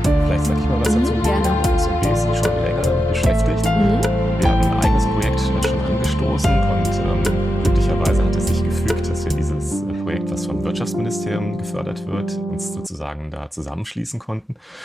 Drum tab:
HH |x-x-x-xxx-x-x-x-|x-x-x-xxx-x-x-x-|x-x-x-x-x-x-x-x-|----------------|
SD |----r-------r---|----r-------r---|----r-------r---|----------------|
BD |o-------o-------|o-----o-o-------|o-----o-o-------|----------------|